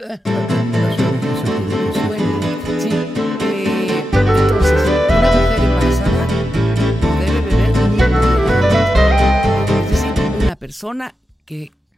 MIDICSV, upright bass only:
0, 0, Header, 1, 2, 480
1, 0, Start_track
1, 0, Tempo, 241546
1, 501, Time_signature, 4, 2, 24, 8
1, 20850, End_track
2, 0, Start_track
2, 0, Title_t, "Upright bass"
2, 0, Program_c, 0, 32
2, 8202, Note_on_c, 0, 31, 74
2, 8970, Note_off_c, 0, 31, 0
2, 9153, Note_on_c, 0, 38, 68
2, 9925, Note_off_c, 0, 38, 0
2, 10116, Note_on_c, 0, 28, 77
2, 10886, Note_off_c, 0, 28, 0
2, 11080, Note_on_c, 0, 35, 74
2, 11848, Note_off_c, 0, 35, 0
2, 12047, Note_on_c, 0, 28, 84
2, 12812, Note_off_c, 0, 28, 0
2, 13002, Note_on_c, 0, 33, 64
2, 13768, Note_off_c, 0, 33, 0
2, 13954, Note_on_c, 0, 38, 76
2, 14723, Note_off_c, 0, 38, 0
2, 14923, Note_on_c, 0, 33, 65
2, 15687, Note_off_c, 0, 33, 0
2, 15868, Note_on_c, 0, 35, 79
2, 16637, Note_off_c, 0, 35, 0
2, 16841, Note_on_c, 0, 30, 66
2, 17604, Note_off_c, 0, 30, 0
2, 17784, Note_on_c, 0, 36, 77
2, 18552, Note_off_c, 0, 36, 0
2, 18757, Note_on_c, 0, 31, 68
2, 19519, Note_off_c, 0, 31, 0
2, 19705, Note_on_c, 0, 38, 81
2, 20088, Note_off_c, 0, 38, 0
2, 20191, Note_on_c, 0, 36, 80
2, 20595, Note_off_c, 0, 36, 0
2, 20674, Note_on_c, 0, 35, 71
2, 20850, Note_off_c, 0, 35, 0
2, 20850, End_track
0, 0, End_of_file